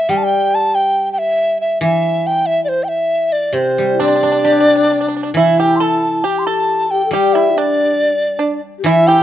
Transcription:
Already playing: dizi E5
0.09 guzheng G3, dizi G5
0.17 dizi A5
0.24 dizi G5
0.55 dizi A5
0.75 dizi G5
1.13 dizi G5
1.19 dizi E5
1.61 dizi E5
1.81 guzheng E3, dizi E5
2.27 dizi G5
2.46 dizi E5
2.65 dizi D5
2.69 dizi C5
2.84 dizi G5
2.88 dizi E5
3.32 dizi D5
3.53 guzheng C3, dizi C5
3.78 guzheng G3
3.93 xiao E4
4.00 guzheng C4, pipa D4, xiao D4, dizi D5
4.08 pipa D4
4.16 pipa D4
4.23 guzheng D4, pipa D4
4.32 pipa D4
4.39 pipa D4
4.45 pipa D4, guzheng G4
4.52 pipa D4
4.60 pipa D4
4.76 pipa D4
4.84 pipa D4
4.92 pipa D4
5.01 pipa D4
5.08 pipa D4
5.16 pipa D4
5.23 pipa D4
5.34 guzheng E3, xiao E4, pipa E4, dizi E5
5.60 pipa G4, dizi G5
5.76 dizi C6
5.80 pipa A4, dizi A5
6.24 pipa G4, xiao G4, dizi G5
6.39 dizi C6
6.47 pipa A4, dizi A5
6.90 xiao G4, dizi G5
7.06 xiao A4
7.11 guzheng G3, xiao G4, pipa G4, dizi G5
7.33 pipa E4, dizi E5
7.50 xiao E4
7.56 xiao D4, pipa D4, dizi D5
8.38 xiao D4, pipa D4
8.79 xiao G4
8.84 guzheng E3, xiao E4, pipa E4, dizi E5
9.07 pipa G4, dizi G5

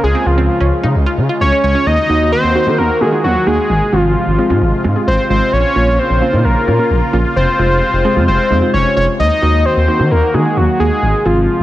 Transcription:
Already playing: analog synth pad C#3 F4
0.03 analog synth bass C#2, analog synth pad G#3, analog synth lead G#4
0.15 synth arpeggio sound C4
0.26 analog synth bass C#2, analog synth lead F4
0.38 analog synth bass C#2, synth arpeggio sound C4
0.60 analog synth bass C#2, synth arpeggio sound C#4
0.83 analog synth bass C#3, synth arpeggio sound D#4
0.95 analog synth bass C#2
1.06 synth arpeggio sound F4
1.18 analog synth bass C#3
1.29 synth arpeggio sound F4
1.41 analog synth bass C#2, analog synth lead C#5
1.52 synth arpeggio sound C#4
1.64 analog synth bass C#2, analog synth lead C#5
1.75 synth arpeggio sound C#4
1.86 analog synth bass D#2, analog synth pad D#3 A#3 F#4, analog synth lead D#5
2.09 analog synth bass D#2, synth pluck A#3 D#4 F#4
2.21 analog synth bass D#2
2.32 analog synth lead C5
2.44 analog synth bass D#2
2.55 synth pluck A#3 D#4 F#4
2.67 analog synth bass D#3, synth pluck A#3 D#4 F#4
2.78 analog synth bass D#2, analog synth lead A#4
3.01 analog synth bass D#3, synth pluck A#3 D#4 F#4, analog synth lead G#4
3.12 synth pluck A#3 D#4 F4
3.24 analog synth bass D#2, analog synth lead F#4
3.47 analog synth bass D#2, synth pluck A#3 D#4 F#4, analog synth lead G#4
3.70 analog synth bass G#1, analog synth pad C3 G#3 F4
3.93 analog synth bass G#1, synth pluck G#3 C4 F4, analog synth lead F4
4.04 analog synth bass G#1
4.27 analog synth bass G#1
4.39 synth pluck G#3 C4 F4
4.50 analog synth bass G#2, synth pluck G#3 C4 F4
4.61 analog synth bass G#1
4.84 analog synth bass G#2, synth pluck G#3 C4 F4
4.96 synth pluck G#3 C4 G#4
5.07 analog synth bass G#1, analog synth lead C5
5.30 analog synth bass G#1, synth pluck G#3 C4 F4, analog synth lead C5
5.53 analog synth bass A#1, analog synth pad C#3 A#3 F4, analog synth lead C#5
5.76 analog synth bass A#1, synth pluck A#3 C#4 F4
5.87 analog synth bass A#1
5.99 analog synth lead C5
6.10 analog synth bass A#1
6.22 synth pluck A#3 C#4 F4
6.33 analog synth bass A#2, synth pluck A#3 C#4 D#4
6.45 analog synth bass A#1, analog synth lead A#4
6.67 analog synth bass A#2, synth pluck A#3 C#4 F4
6.79 synth pluck A#3 C#4 F4
6.90 analog synth bass A#1
7.13 analog synth bass A#1, synth pluck A#3 C#4 F4
7.36 analog synth bass F1, analog synth pad C3 G#3, analog synth lead C5
7.59 analog synth bass F1, synth pluck G#3 C4 F4
7.71 analog synth bass F1
7.93 analog synth bass F1
8.05 synth pluck G#3 C4 G#4
8.16 analog synth bass F2, synth pluck G#3 C4 F4
8.28 analog synth bass F1, analog synth lead C5
8.51 analog synth bass F2, synth pluck G#3 C4 D#4
8.62 synth pluck G#3 C4 F4
8.73 analog synth bass F1, analog synth lead C#5
8.96 analog synth bass F1, synth pluck G#3 C4 F4, analog synth lead C#5
9.19 analog synth bass D#2, analog synth pad D#3 A#3 F#4, analog synth lead D#5
9.42 analog synth bass D#2, synth pluck A#3 D#4 F#4
9.54 analog synth bass D#2
9.65 analog synth lead C5
9.77 analog synth bass D#2
9.88 synth pluck A#3 D#4 F#4
10.00 analog synth bass D#3, synth pluck A#3 D#4 F#4
10.11 analog synth bass D#2, analog synth lead A#4
10.34 analog synth bass D#3, synth pluck A#3 D#4 F#4, analog synth lead G#4
10.45 synth pluck A#3 D#4 F#4
10.57 analog synth bass D#2, analog synth lead F#4
10.80 analog synth bass D#2, synth pluck A#3 D#4 F#4, analog synth lead G#4
11.02 analog synth bass G#1, analog synth pad C3 G#3 F4
11.25 analog synth bass G#1, synth pluck C4 F4 G#4, analog synth lead F4
11.37 analog synth bass G#1

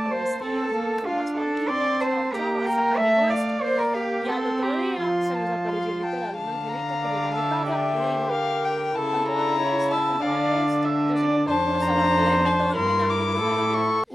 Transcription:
Already playing: viola A3, cello D5, violin A5
0.08 viola A#3, violin C5, cello C5
0.41 viola C4, violin A4 A5, cello A4
0.74 viola A#3
1.03 viola D4, violin F4 F5, cello F4
1.35 violin A4 A5, cello A4
1.68 viola C4, violin D5 C6, cello D5
2.00 violin C5 A5, cello C5
2.33 viola A#3, violin G4 A#5, cello G4
2.66 cello A#4, violin A#4 G5
2.97 viola A3, violin E5 A5, cello E5
3.29 violin D5 F5, cello D5
3.62 viola A#3, cello C5, violin C5 D5
3.78 violin A#4, cello A#4
3.94 cello G4, violin G4 F5
4.27 viola C4, cello A4, violin A4 C6
4.62 cello G4, violin G4 A#5
4.98 viola F3, cello F4, violin F4 C6
5.34 violin A5
5.68 violin F5 C6
6.02 violin G5 A5
6.36 cello D3, violin F5 A5
6.69 violin A#5
7.03 viola D5
7.34 viola E5, violin A5
7.67 violin G4 E5, viola D5
7.99 viola C5
8.31 viola A#4, violin F5
8.64 violin G5
8.96 cello C#3, violin E4 A5, viola A4
9.27 violin A#5
9.60 viola C#5
9.91 viola E5, violin A5
10.21 cello D3, violin D4 F5, viola D5
10.84 viola E5
11.16 viola D5
11.49 cello F2, violin D4 A5, viola C5
11.82 violin A#5
12.45 violin A5
12.75 cello G2, violin E4 C6, viola A#4
13.09 violin D6
13.38 cello A2, viola A4
13.74 violin C#6

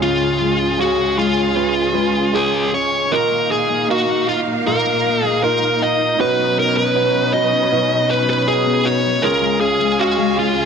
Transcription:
Already playing: grand piano C#2 G#2 G#3 C#4 F4 G#4, string section C#2 C#3 G#3 G#4 F5, steel-string acoustic guitar F4
0.02 steel-string acoustic guitar C#3, lead electric guitar F4
0.40 steel-string acoustic guitar G#3
0.78 grand piano G#3 C#4 G#4 F5, steel-string acoustic guitar C#4, lead electric guitar F#4
1.17 steel-string acoustic guitar G#3, lead electric guitar F4
1.54 grand piano G#3 C#4 F4 B4, steel-string acoustic guitar C#4
1.94 grand piano G#3 C#4 F4 B4, steel-string acoustic guitar G#3
2.33 grand piano G#3 C#4 F4 G#4, steel-string acoustic guitar F4, lead electric guitar G#4
2.73 steel-string acoustic guitar C#4, lead electric guitar C#5
3.12 steel-string acoustic guitar A#2 F4, grand piano A#2 D#3 A#3 D#4 F4 A#4, string section A#2 A#3 D#4 F5, lead electric guitar A#4
3.31 steel-string acoustic guitar A#3
3.50 steel-string acoustic guitar D#4, lead electric guitar G#4
3.70 steel-string acoustic guitar A#3
3.88 grand piano A#3 D#4 A#4 F5, lead electric guitar F#4
4.08 steel-string acoustic guitar A#3
4.28 steel-string acoustic guitar F4, lead electric guitar F4
4.48 steel-string acoustic guitar D#4
4.66 steel-string acoustic guitar A#2 F4, grand piano A#3 D#4 F4 A#4, lead electric guitar A#4
4.86 steel-string acoustic guitar A#3
5.05 steel-string acoustic guitar D#4
5.24 steel-string acoustic guitar A#3, lead electric guitar G#4
5.43 grand piano A#3 D#4 F4 A#4, steel-string acoustic guitar F4, lead electric guitar A#4
5.62 steel-string acoustic guitar A#3
5.81 steel-string acoustic guitar F4, lead electric guitar D#5
6.00 steel-string acoustic guitar D#4
6.18 steel-string acoustic guitar B2 F#4, string section B2 F#3 C#4 B4, grand piano B2 F#3 C#4 D#4 F#4 B4, lead electric guitar B4
6.39 steel-string acoustic guitar B3
6.57 steel-string acoustic guitar C#4, lead electric guitar A#4
6.77 steel-string acoustic guitar B3, lead electric guitar B4
6.95 grand piano C#4 D#4 F#4 B4, steel-string acoustic guitar F#4
7.14 steel-string acoustic guitar B3
7.33 steel-string acoustic guitar F#4, lead electric guitar D#5
7.53 steel-string acoustic guitar C#4
7.71 steel-string acoustic guitar B2 F#4, grand piano C#4 D#4 F#4 B4
7.91 steel-string acoustic guitar B3
8.10 steel-string acoustic guitar C#4, lead electric guitar B4
8.29 steel-string acoustic guitar B3, lead electric guitar B4
8.47 grand piano C#4 D#4 F#4 B4, steel-string acoustic guitar F#4, lead electric guitar G#4
8.66 steel-string acoustic guitar B3
8.85 steel-string acoustic guitar F#4, lead electric guitar C#5
9.04 steel-string acoustic guitar C#4
9.22 string section C#2 C#3 G#3 G#4 F5, steel-string acoustic guitar C#3 F4, grand piano C#3 G#3 C#4 F4 G#4, lead electric guitar A#4
9.42 steel-string acoustic guitar G#3
9.61 steel-string acoustic guitar C#4, lead electric guitar G#4
9.80 steel-string acoustic guitar G#3
9.99 grand piano G#3 C#4 G#4 F5, lead electric guitar F#4
10.18 steel-string acoustic guitar G#3
10.37 steel-string acoustic guitar F4, lead electric guitar F4
10.56 steel-string acoustic guitar C#4

